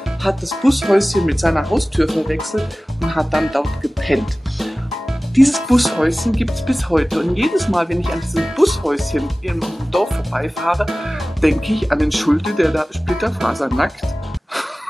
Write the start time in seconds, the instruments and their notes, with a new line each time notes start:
0.06 picked electric bass A#1, tenor saxophone E4, kick, snare, closed hi-hat
0.19 picked electric bass A#1, muted clean electric guitar stroke, closed hi-hat
0.37 muted clean electric guitar stroke, closed hi-hat
0.51 clean electric guitar G#3 C#4 E4 A#4, tenor saxophone E4, closed hi-hat, tambourine
0.69 picked electric bass C#2, muted clean electric guitar stroke, closed hi-hat
0.82 clean electric guitar G#3 C#4 E4 A#4, tenor saxophone E4, snare, closed hi-hat, tambourine
1.01 picked electric bass A#1
1.14 picked electric bass E1, clean electric guitar G#3 C#4 E4 A#4, snare, closed hi-hat, tambourine
1.31 picked electric bass F1, muted clean electric guitar stroke, kick, closed hi-hat
1.45 picked electric bass F#1, clean electric guitar G#3 C#4 E4 A#4, kick, closed hi-hat, tambourine
1.64 snare, closed hi-hat
1.77 kick, closed hi-hat
1.95 picked electric bass F#1, muted clean electric guitar stroke, kick, closed hi-hat
2.08 muted clean electric guitar stroke, snare, closed hi-hat, tambourine
2.26 picked electric bass A#1, muted clean electric guitar stroke
2.39 clean electric guitar G#3 C#4 E4 A#4, closed hi-hat, tambourine
2.57 picked electric bass F#1, tenor saxophone E4, snare, closed hi-hat
2.70 muted picked electric bass stroke, muted clean electric guitar stroke, closed hi-hat
2.88 picked electric bass A1, muted clean electric guitar stroke, closed hi-hat
3.02 clean electric guitar G#3 C#4 E4 A#4, tenor saxophone E4, kick, closed hi-hat, tambourine
3.19 picked electric bass A#1, muted clean electric guitar stroke, closed hi-hat
3.34 clean electric guitar G#3 C#4 E4 A#4, tenor saxophone E4, snare, closed hi-hat, tambourine
3.52 closed hi-hat
3.65 picked electric bass F1, clean electric guitar G#3 C#4 E4 A#4, kick, snare, closed hi-hat, tambourine
3.83 muted clean electric guitar stroke, closed hi-hat
3.97 picked electric bass F#1, clean electric guitar G#3 C#4 E4 A#4, kick, closed hi-hat, tambourine
4.15 snare, closed hi-hat
4.28 kick, closed hi-hat, tambourine
4.46 picked electric bass A1, muted clean electric guitar stroke, kick, closed hi-hat
4.59 muted clean electric guitar stroke, snare, closed hi-hat, tambourine
4.77 picked electric bass A#1, muted clean electric guitar stroke
4.91 clean electric guitar G#3 C#4 E4 A#4, closed hi-hat, tambourine
5.08 picked electric bass A#1, tenor saxophone E4, kick, snare, closed hi-hat
5.22 picked electric bass A#1, muted clean electric guitar stroke, closed hi-hat, tambourine
5.40 muted clean electric guitar stroke, snare
5.53 clean electric guitar G#3 C#4 E4 A#4, tenor saxophone E4, closed hi-hat, tambourine
5.71 picked electric bass C#2, closed hi-hat
5.85 clean electric guitar G#3 C#4 E4 A#4, tenor saxophone E4, snare, closed hi-hat, tambourine
6.03 picked electric bass A#1
6.17 picked electric bass E1, clean electric guitar G#3 C#4 E4 A#4, snare, closed hi-hat, tambourine
6.34 picked electric bass F1, muted clean electric guitar stroke, kick, closed hi-hat
6.48 picked electric bass F#1, clean electric guitar G#3 C#4 E4 A#4, kick, closed hi-hat, tambourine
6.66 snare
6.79 kick, closed hi-hat, tambourine
6.97 picked electric bass F#1, muted clean electric guitar stroke, kick, closed hi-hat
7.10 muted clean electric guitar stroke, snare, closed hi-hat, tambourine
7.28 picked electric bass A#1, muted clean electric guitar stroke
7.42 clean electric guitar G#3 C#4 E4 A#4, closed hi-hat, tambourine
7.59 picked electric bass F#1, tenor saxophone E4, snare, closed hi-hat
7.73 muted picked electric bass stroke, muted clean electric guitar stroke, closed hi-hat, tambourine
7.91 picked electric bass A1, muted clean electric guitar stroke, closed hi-hat
8.04 clean electric guitar G#3 C#4 E4 A#4, tenor saxophone E4, kick, open hi-hat, tambourine
8.22 picked electric bass A#1, closed hi-hat
8.36 picked electric bass F#1, clean electric guitar G#3 C#4 E4 A#4, tenor saxophone E4, snare, closed hi-hat, tambourine
8.67 picked electric bass F1, clean electric guitar G#3 C#4 E4 A#4, kick, snare, closed hi-hat, tambourine
8.85 muted clean electric guitar stroke, closed hi-hat
8.99 picked electric bass F#1, clean electric guitar G#3 C#4 E4 A#4, kick, closed hi-hat, tambourine
9.17 snare
9.30 kick, closed hi-hat, tambourine
9.48 picked electric bass A1, muted clean electric guitar stroke, kick, closed hi-hat
9.61 muted clean electric guitar stroke, snare, closed hi-hat, tambourine
9.80 picked electric bass A#1, muted clean electric guitar stroke, closed hi-hat
9.93 clean electric guitar G#3 C#4 E4 A#4, closed hi-hat, tambourine
10.11 picked electric bass A#1, tenor saxophone E4, kick, snare, closed hi-hat
10.24 picked electric bass A#1, muted clean electric guitar stroke, closed hi-hat, tambourine
10.43 muted clean electric guitar stroke
10.56 clean electric guitar G#3 C#4 E4 A#4, tenor saxophone E4, closed hi-hat, tambourine
10.74 picked electric bass C#2, muted clean electric guitar stroke, closed hi-hat
10.87 clean electric guitar G#3 C#4 E4 A#4, tenor saxophone E4, snare, closed hi-hat, tambourine
11.05 picked electric bass A#1
11.19 picked electric bass E1, clean electric guitar G#3 C#4 E4 A#4, snare, closed hi-hat, tambourine
11.37 picked electric bass F1, muted clean electric guitar stroke, kick, closed hi-hat
11.51 picked electric bass F#1, clean electric guitar G#3 C#4 E4 A#4, kick, closed hi-hat, tambourine
11.69 snare, closed hi-hat
11.82 kick, closed hi-hat
12.00 picked electric bass F#1, muted clean electric guitar stroke, kick, closed hi-hat
12.13 muted clean electric guitar stroke, muted picked electric bass stroke, snare, closed hi-hat, tambourine
12.32 picked electric bass F#2, muted clean electric guitar stroke
12.45 clean electric guitar G#3 C#4 E4 A#4, closed hi-hat, tambourine
12.62 picked electric bass C#2, tenor saxophone E4, snare, closed hi-hat
12.77 muted picked electric bass stroke, muted clean electric guitar stroke, closed hi-hat, tambourine
12.94 picked electric bass E2, muted clean electric guitar stroke, closed hi-hat
13.08 clean electric guitar G#3 C#4 E4 A#4, tenor saxophone E4, kick, closed hi-hat, tambourine
13.26 picked electric bass F#2, closed hi-hat
13.40 picked electric bass E2, tenor saxophone E4, snare, closed hi-hat, tambourine
13.57 muted clean electric guitar stroke
13.71 picked electric bass F1, clean electric guitar G#3 C#4 E4 A#4, kick, snare, closed hi-hat, tambourine
13.89 closed hi-hat
14.02 picked electric bass F#1, clean electric guitar G#3 C#4 E4 A#4, kick, closed hi-hat, tambourine
14.22 snare
14.34 closed hi-hat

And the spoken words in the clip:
hat das Bushäuschen mit seiner Haustür verwechselt und hat dann dort gepennt. Dieses Bushäuschen gibt's bis heute. Und jedes Mal, wenn ich an diesem Bushäuschen in unserem Dorf vorbeifahre, denke ich an den Schulte, der da splitterfasernackt